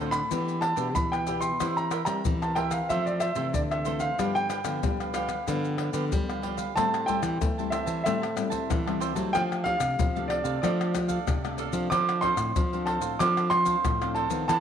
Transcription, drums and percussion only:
0.12 pandeiro medium
0.12 tamborim medium
0.12 maracas medium
0.31 pandeiro medium
0.31 maracas medium
0.31 surdo medium
0.48 pandeiro soft
0.48 maracas soft
0.62 pandeiro medium
0.62 tamborim medium
0.77 pandeiro medium
0.77 maracas medium
0.96 pandeiro medium
0.96 maracas medium
0.96 surdo medium
1.13 pandeiro soft
1.13 tamborim medium
1.13 maracas soft
1.27 pandeiro medium
1.27 maracas medium
1.42 pandeiro medium
1.42 maracas medium
1.60 pandeiro medium
1.60 tamborim medium
1.60 maracas medium
1.60 surdo medium
1.77 pandeiro soft
1.77 maracas soft
1.91 pandeiro medium
1.91 tamborim medium
1.91 maracas medium
2.06 pandeiro medium
2.06 tamborim medium
2.06 maracas medium
2.25 pandeiro medium
2.25 maracas medium
2.25 surdo loud
2.42 pandeiro soft
2.42 tamborim medium
2.42 maracas soft
2.56 pandeiro medium
2.56 tamborim medium
2.71 pandeiro medium
2.71 tamborim medium
2.71 maracas medium
2.90 pandeiro medium
2.90 maracas medium
2.90 surdo medium
3.07 pandeiro soft
3.07 maracas soft
3.20 pandeiro medium
3.20 tamborim medium
3.20 maracas medium
3.35 pandeiro medium
3.35 maracas medium
3.54 pandeiro medium
3.54 maracas medium
3.54 surdo medium
3.71 pandeiro soft
3.71 tamborim medium
3.71 maracas soft
3.85 pandeiro medium
3.85 maracas medium
4.00 pandeiro medium
4.00 maracas medium
4.19 pandeiro medium
4.19 tamborim medium
4.19 maracas medium
4.19 surdo medium
4.36 pandeiro soft
4.36 maracas soft
4.50 pandeiro medium
4.50 tamborim medium
4.50 maracas medium
4.65 pandeiro medium
4.65 tamborim medium
4.65 maracas medium
4.83 pandeiro medium
4.83 maracas medium
4.83 surdo loud
5.00 pandeiro soft
5.00 tamborim medium
5.00 maracas soft
5.14 pandeiro medium
5.14 tamborim medium
5.14 maracas medium
5.29 pandeiro medium
5.29 tamborim medium
5.29 maracas medium
5.48 pandeiro medium
5.48 maracas medium
5.48 surdo medium
5.65 pandeiro soft
5.65 maracas soft
5.78 pandeiro medium
5.78 tamborim medium
5.93 pandeiro medium
5.93 maracas medium
6.12 pandeiro medium
6.12 maracas medium
6.12 surdo loud
6.30 pandeiro soft
6.30 tamborim medium
6.30 maracas soft
6.43 pandeiro medium
6.58 pandeiro medium
6.58 maracas medium
6.77 pandeiro medium
6.77 tamborim medium
6.77 maracas medium
6.77 surdo medium
6.94 pandeiro soft
6.94 tamborim medium
6.94 maracas soft
7.08 pandeiro medium
7.08 maracas medium
7.08 surdo soft
7.23 pandeiro medium
7.23 tamborim medium
7.23 maracas medium
7.23 surdo soft
7.41 pandeiro medium
7.41 maracas medium
7.41 surdo loud
7.59 pandeiro soft
7.59 maracas soft
7.72 pandeiro medium
7.72 tamborim medium
7.72 maracas medium
7.87 pandeiro medium
7.87 maracas medium
8.06 pandeiro medium
8.06 tamborim medium
8.06 maracas medium
8.06 surdo medium
8.23 pandeiro soft
8.23 tamborim medium
8.23 maracas soft
8.37 pandeiro medium
8.37 tamborim medium
8.37 maracas medium
8.52 pandeiro medium
8.52 maracas medium
8.52 surdo soft
8.70 pandeiro medium
8.70 tamborim medium
8.70 maracas medium
8.70 surdo loud
8.88 pandeiro soft
8.88 tamborim medium
8.88 maracas soft
9.01 pandeiro medium
9.01 maracas medium
9.16 pandeiro medium
9.16 maracas medium
9.16 surdo soft
9.35 pandeiro medium
9.35 tamborim medium
9.35 maracas medium
9.35 surdo medium
9.52 pandeiro soft
9.52 tamborim medium
9.52 maracas soft
9.65 pandeiro medium
9.65 surdo soft
9.80 pandeiro medium
9.80 tamborim medium
9.80 maracas medium
9.80 surdo soft
9.99 pandeiro medium
9.99 maracas medium
9.99 surdo loud
10.16 pandeiro soft
10.16 maracas soft
10.30 pandeiro medium
10.30 tamborim medium
10.45 pandeiro medium
10.45 maracas medium
10.64 pandeiro medium
10.64 tamborim medium
10.64 maracas medium
10.64 surdo medium
10.81 pandeiro soft
10.81 tamborim medium
10.81 maracas soft
10.95 pandeiro medium
10.95 tamborim medium
10.95 maracas medium
10.95 surdo soft
11.09 pandeiro medium
11.09 maracas medium
11.09 surdo soft
11.27 pandeiro medium
11.27 tamborim medium
11.27 maracas medium
11.27 surdo loud
11.45 pandeiro soft
11.45 tamborim medium
11.45 maracas soft
11.58 pandeiro medium
11.58 maracas medium
11.73 pandeiro medium
11.73 maracas medium
11.73 surdo soft
11.92 pandeiro medium
11.92 tamborim medium
11.92 maracas medium
11.92 surdo medium
12.09 pandeiro soft
12.09 tamborim medium
12.09 maracas soft
12.22 pandeiro medium
12.22 surdo soft
12.37 pandeiro medium
12.37 tamborim medium
12.37 maracas medium
12.37 surdo soft
12.56 pandeiro medium
12.56 maracas medium
12.56 surdo loud
12.73 pandeiro soft
12.73 maracas soft
12.87 pandeiro medium
12.87 tamborim medium
13.02 pandeiro medium
13.02 maracas medium
13.20 pandeiro medium
13.20 tamborim medium
13.20 maracas medium
13.20 surdo medium
13.37 pandeiro soft
13.37 tamborim medium
13.37 maracas soft
13.51 pandeiro medium
13.51 tamborim medium
13.66 pandeiro medium
13.66 maracas medium
13.66 surdo soft
13.85 pandeiro medium
13.85 tamborim medium
13.85 maracas medium
13.85 surdo loud
14.02 pandeiro soft
14.02 tamborim medium
14.02 maracas soft
14.15 pandeiro medium
14.30 pandeiro medium
14.30 maracas medium
14.30 surdo soft
14.49 pandeiro medium
14.49 tamborim medium
14.49 maracas medium
14.49 surdo medium

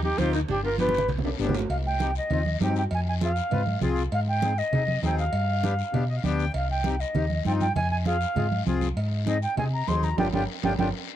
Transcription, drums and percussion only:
0.03 high conga medium
0.18 high conga medium
0.18 high timbale medium
0.18 short guiro medium
0.33 high timbale medium
0.33 short guiro medium
0.49 low conga medium
0.49 high timbale medium
0.49 long guiro medium
0.63 high conga soft
0.78 high conga medium
0.78 high timbale medium
0.78 short guiro medium
0.89 high conga medium
0.94 high timbale medium
0.94 short guiro medium
0.98 low conga medium
1.08 low conga medium
1.08 high timbale medium
1.08 long guiro medium
1.18 low conga medium
1.25 high timbale medium
1.39 short guiro medium
1.44 low timbale medium
1.49 low conga loud
1.54 low timbale medium
1.54 short guiro medium
1.59 low conga medium
1.70 cowbell loud
1.70 long guiro medium
1.84 high conga soft
1.99 high conga medium
1.99 short guiro medium
2.15 short guiro medium
2.30 cowbell medium
2.30 high conga soft
2.30 low conga medium
2.30 long guiro medium
2.46 high conga medium
2.61 high conga medium
2.61 low timbale medium
2.61 short guiro medium
2.76 short guiro medium
2.91 cowbell loud
2.91 long guiro medium
3.06 high conga soft
3.21 high conga loud
3.21 short guiro medium
3.36 short guiro medium
3.51 cowbell medium
3.51 high conga soft
3.51 low conga medium
3.51 long guiro medium
3.67 high conga medium
3.81 high conga medium
3.81 low conga medium
3.81 short guiro medium
3.96 short guiro medium
4.12 cowbell loud
4.12 long guiro medium
4.27 high conga soft
4.42 high conga medium
4.42 short guiro medium
4.58 short guiro medium
4.73 cowbell medium
4.73 high conga soft
4.73 low conga medium
4.73 long guiro medium
4.88 high conga medium
5.03 high conga medium
5.03 low timbale medium
5.03 short guiro medium
5.18 short guiro medium
5.33 cowbell loud
5.33 long guiro medium
5.49 high conga soft
5.64 high conga loud
5.64 short guiro medium
5.79 short guiro medium
5.94 cowbell medium
5.94 high conga soft
5.94 low conga medium
5.94 long guiro medium
6.24 high conga medium
6.24 short guiro medium
6.39 short guiro medium
6.54 cowbell loud
6.54 long guiro medium
6.69 high conga soft
6.84 high conga medium
6.84 short guiro medium
7.00 short guiro medium
7.15 cowbell medium
7.15 high conga soft
7.15 low conga medium
7.15 long guiro medium
7.30 high conga medium
7.45 high conga medium
7.45 short guiro medium
7.60 high conga medium
7.60 short guiro medium
7.76 cowbell loud
7.76 low conga medium
7.76 long guiro medium
7.91 high conga soft
8.06 high conga medium
8.06 short guiro medium
8.21 short guiro medium
8.36 cowbell medium
8.36 high conga soft
8.36 low conga medium
8.36 long guiro medium
8.52 high conga medium
8.66 high conga medium
8.66 short guiro medium
8.81 high conga medium
8.81 short guiro medium
8.97 cowbell loud
8.97 long guiro medium
9.12 high conga soft
9.27 high conga medium
9.27 short guiro medium
9.42 short guiro medium
9.57 cowbell medium
9.57 high conga soft
9.57 low conga medium
9.57 long guiro medium
9.88 high conga medium
9.88 low timbale medium
9.88 short guiro medium
10.03 high conga medium
10.03 short guiro medium
10.18 high conga loud
10.18 high timbale loud
10.18 long guiro loud
10.33 high conga medium
10.33 high timbale medium
10.33 long guiro loud
10.63 high conga loud
10.63 high timbale loud
10.63 long guiro loud
10.79 high conga medium
10.79 high timbale loud
10.79 long guiro medium

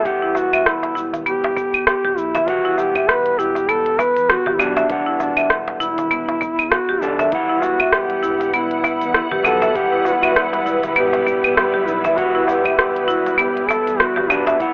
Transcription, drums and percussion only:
0.05 kick loud
0.05 closed hi-hat medium
0.05 shaker soft
0.35 darbuka ka medium
0.35 shaker medium
0.53 closed hi-hat soft
0.53 claves medium
0.53 shaker soft
0.66 cross-stick loud
0.66 closed hi-hat medium
0.66 shaker soft
0.83 closed hi-hat soft
0.83 darbuka tek medium
0.97 shaker medium
1.13 closed hi-hat soft
1.13 darbuka ka medium
1.13 darbuka dum medium
1.13 shaker soft
1.27 closed hi-hat medium
1.27 shaker soft
1.44 closed hi-hat soft
1.44 darbuka tek medium
1.57 kick loud
1.57 shaker medium
1.74 closed hi-hat soft
1.74 claves medium
1.74 shaker soft
1.87 cross-stick loud
1.87 closed hi-hat medium
1.87 darbuka tek medium
1.87 shaker soft
2.18 shaker medium
2.35 closed hi-hat soft
2.35 darbuka tek medium
2.35 darbuka dum loud
2.35 shaker soft
2.48 kick loud
2.48 closed hi-hat medium
2.48 shaker soft
2.78 darbuka ka medium
2.78 shaker medium
2.95 kick loud
2.95 closed hi-hat soft
2.95 claves medium
2.95 shaker soft
3.09 cross-stick loud
3.09 closed hi-hat medium
3.09 shaker soft
3.26 closed hi-hat soft
3.40 shaker medium
3.55 closed hi-hat soft
3.55 darbuka ka medium
3.55 shaker soft
3.69 closed hi-hat medium
3.69 shaker soft
3.86 closed hi-hat soft
3.98 kick medium
3.98 darbuka ka soft
3.98 darbuka tek medium
3.98 shaker medium
4.17 closed hi-hat soft
4.17 shaker soft
4.29 cross-stick loud
4.29 closed hi-hat medium
4.29 shaker soft
4.47 darbuka ka medium
4.47 darbuka dum medium
4.59 darbuka tek medium
4.59 claves medium
4.59 shaker medium
4.77 closed hi-hat soft
4.77 darbuka tek medium
4.77 shaker soft
4.90 kick loud
4.90 closed hi-hat medium
4.90 shaker soft
5.20 darbuka ka medium
5.20 shaker medium
5.37 closed hi-hat soft
5.37 claves medium
5.37 shaker soft
5.50 cross-stick loud
5.50 closed hi-hat medium
5.50 shaker soft
5.68 closed hi-hat soft
5.68 darbuka tek medium
5.81 shaker medium
5.98 closed hi-hat soft
5.98 darbuka ka medium
5.98 darbuka dum medium
5.98 shaker soft
6.11 closed hi-hat medium
6.11 shaker soft
6.28 closed hi-hat soft
6.28 darbuka tek medium
6.42 kick loud
6.42 shaker medium
6.59 closed hi-hat soft
6.59 claves medium
6.59 shaker soft
6.72 cross-stick loud
6.72 closed hi-hat medium
6.72 darbuka tek medium
6.72 shaker soft
7.03 shaker medium
7.19 closed hi-hat soft
7.19 darbuka tek medium
7.19 darbuka dum loud
7.19 shaker soft
7.32 kick loud
7.32 closed hi-hat medium
7.32 shaker soft
7.62 darbuka ka medium
7.62 shaker medium
7.80 kick loud
7.80 closed hi-hat soft
7.80 claves medium
7.80 shaker soft
7.93 cross-stick loud
7.93 closed hi-hat soft
7.93 shaker soft
8.10 closed hi-hat soft
8.24 shaker medium
8.40 closed hi-hat soft
8.40 darbuka ka soft
8.40 shaker soft
8.54 closed hi-hat medium
8.54 shaker soft
8.71 closed hi-hat soft
8.83 kick medium
8.83 darbuka ka soft
8.83 darbuka tek medium
8.83 shaker medium
9.01 closed hi-hat soft
9.01 shaker soft
9.14 cross-stick loud
9.14 closed hi-hat medium
9.14 shaker soft
9.32 darbuka ka medium
9.32 darbuka dum medium
9.44 darbuka tek medium
9.44 claves medium
9.44 shaker medium
9.62 closed hi-hat soft
9.62 darbuka tek medium
9.62 shaker soft
9.75 kick loud
9.75 closed hi-hat medium
9.75 shaker soft
10.05 darbuka ka medium
10.05 shaker medium
10.23 closed hi-hat soft
10.23 claves medium
10.23 shaker soft
10.36 cross-stick medium
10.36 closed hi-hat medium
10.36 shaker soft
10.53 closed hi-hat soft
10.53 darbuka tek medium
10.67 shaker medium
10.83 closed hi-hat soft
10.83 darbuka ka medium
10.83 darbuka dum medium
10.83 shaker soft
10.96 closed hi-hat medium
10.96 shaker soft
11.13 closed hi-hat soft
11.13 darbuka tek medium
11.27 kick loud
11.27 shaker medium
11.44 closed hi-hat soft
11.44 claves medium
11.44 shaker soft
11.57 cross-stick loud
11.57 closed hi-hat medium
11.57 darbuka tek medium
11.57 shaker soft
11.88 shaker medium
12.05 closed hi-hat soft
12.05 darbuka tek medium
12.05 darbuka dum medium
12.05 shaker soft
12.17 kick loud
12.17 closed hi-hat medium
12.17 shaker soft
12.48 darbuka ka medium
12.48 shaker medium
12.65 kick loud
12.65 closed hi-hat soft
12.65 claves medium
12.65 shaker soft
12.79 cross-stick loud
12.79 closed hi-hat medium
12.79 shaker soft
12.96 closed hi-hat soft
13.10 shaker medium
13.26 closed hi-hat soft
13.26 darbuka ka medium
13.26 shaker soft
13.39 closed hi-hat medium
13.39 shaker soft
13.57 closed hi-hat soft
13.69 kick medium
13.69 darbuka ka soft
13.69 darbuka tek medium
13.69 shaker medium
13.87 closed hi-hat soft
13.87 shaker soft
14.00 cross-stick loud
14.00 closed hi-hat medium
14.00 shaker soft
14.17 darbuka ka medium
14.17 darbuka dum medium
14.30 darbuka tek medium
14.30 claves medium
14.30 shaker medium
14.47 closed hi-hat soft
14.47 darbuka tek medium
14.47 shaker soft
14.60 kick loud
14.60 closed hi-hat medium
14.60 shaker soft

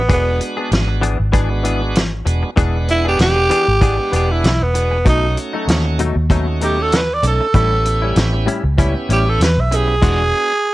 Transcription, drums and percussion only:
0.10 kick loud
0.10 closed hi-hat medium
0.41 closed hi-hat medium
0.72 snare loud
0.72 closed hi-hat medium
1.03 closed hi-hat medium
1.33 kick medium
1.33 closed hi-hat medium
1.65 closed hi-hat medium
1.95 snare loud
1.95 closed hi-hat medium
2.27 closed hi-hat medium
2.57 kick loud
2.57 closed hi-hat medium
2.88 closed hi-hat medium
3.19 snare medium
3.19 closed hi-hat medium
3.51 closed hi-hat medium
3.82 kick medium
3.82 closed hi-hat medium
4.13 closed hi-hat medium
4.44 snare loud
4.44 closed hi-hat medium
4.75 closed hi-hat medium
5.06 kick loud
5.06 closed hi-hat medium
5.37 closed hi-hat medium
5.68 snare loud
5.68 closed hi-hat medium
5.99 closed hi-hat medium
6.30 kick medium
6.30 closed hi-hat medium
6.61 closed hi-hat medium
6.92 snare loud
6.92 closed hi-hat medium
7.23 closed hi-hat medium
7.54 kick loud
7.54 closed hi-hat medium
7.85 closed hi-hat medium
8.16 snare loud
8.16 closed hi-hat medium
8.48 closed hi-hat medium
8.78 kick medium
8.78 closed hi-hat medium
9.10 closed hi-hat medium
9.41 snare loud
9.41 closed hi-hat medium
9.72 closed hi-hat medium
10.02 kick loud
10.02 closed hi-hat medium
10.02 crash medium

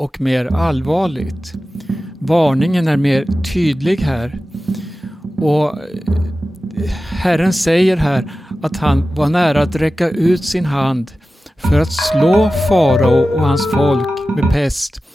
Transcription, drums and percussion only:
0.49 taiko medium
0.49 taiko high soft
0.85 taiko high soft
1.05 taiko high soft
1.19 taiko medium
1.19 taiko high soft
1.54 taiko high soft
1.75 taiko high soft
1.89 taiko high medium
2.25 taiko high soft
2.46 taiko high soft
2.60 taiko high medium
2.94 taiko high soft
3.15 taiko high soft
3.29 taiko medium
3.29 taiko high medium
3.64 taiko high soft
3.84 taiko high soft
3.99 taiko medium
3.99 taiko high medium
4.33 taiko high soft
4.54 taiko high soft
4.68 taiko high medium
5.03 taiko high soft
5.24 taiko high soft
5.38 taiko high medium
5.73 taiko high soft
5.94 taiko high soft
6.08 taiko medium
6.08 taiko high medium
6.42 taiko high soft
6.63 taiko high soft
6.77 taiko medium
6.77 taiko high medium
7.12 taiko high soft
7.33 taiko high soft
7.46 taiko high medium
7.81 taiko high soft
8.02 taiko high soft
8.16 taiko high medium
8.51 taiko high soft
8.72 taiko high soft
8.86 taiko medium
8.86 taiko high medium
9.21 taiko high soft
9.42 taiko high soft
9.55 taiko medium
9.55 taiko high medium
10.11 taiko high soft
10.26 taiko high medium
10.61 taiko high soft
10.81 taiko high soft
11.63 taiko medium
11.63 taiko low-mid medium
11.63 taiko high medium
11.63 high woodblock soft
11.99 taiko rim medium
11.99 high woodblock soft
12.20 taiko high medium
12.20 high woodblock soft
12.33 taiko medium
12.33 taiko high medium
12.33 high woodblock medium
12.54 taiko low-mid medium
12.68 taiko high soft
12.68 high woodblock soft
12.89 taiko low-mid medium
12.89 taiko high soft
12.89 high woodblock soft
13.03 taiko low-mid medium
13.03 taiko high medium
13.03 high woodblock soft
13.38 taiko low-mid loud
13.38 high woodblock soft
13.59 taiko high medium
13.59 high woodblock soft
13.73 taiko low-mid medium
13.73 taiko high medium
13.73 high woodblock medium
14.09 high woodblock soft
14.29 taiko high medium
14.29 high woodblock soft
14.42 taiko medium
14.42 taiko mid medium
14.42 taiko high medium
14.42 high woodblock medium

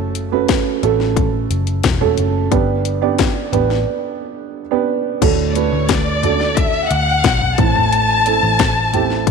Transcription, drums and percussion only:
0.15 closed hi-hat medium
0.48 kick loud
0.48 snare loud
0.48 closed hi-hat medium
0.83 closed hi-hat medium
1.00 snare soft
1.16 kick loud
1.16 closed hi-hat medium
1.51 closed hi-hat medium
1.67 closed hi-hat medium
1.83 kick loud
1.83 snare loud
1.83 closed hi-hat medium
2.01 floor tom medium
2.17 closed hi-hat medium
2.52 kick loud
2.52 closed hi-hat medium
2.85 closed hi-hat medium
3.18 kick loud
3.18 snare loud
3.18 closed hi-hat medium
3.53 closed hi-hat medium
3.53 floor tom medium
3.70 snare soft
5.22 kick loud
5.22 closed hi-hat medium
5.22 crash medium
5.55 closed hi-hat medium
5.89 kick loud
5.89 snare loud
5.89 closed hi-hat medium
6.23 closed hi-hat medium
6.23 floor tom medium
6.40 snare soft
6.57 kick loud
6.57 closed hi-hat medium
6.91 closed hi-hat medium
7.24 kick loud
7.24 snare loud
7.24 closed hi-hat medium
7.41 floor tom medium
7.58 kick loud
7.58 closed hi-hat medium
7.75 floor tom medium
7.93 closed hi-hat medium
8.26 closed hi-hat medium
8.59 kick loud
8.59 snare loud
8.59 closed hi-hat medium
8.93 closed hi-hat medium
8.93 floor tom medium
9.10 snare soft
9.27 kick loud
9.27 closed hi-hat medium

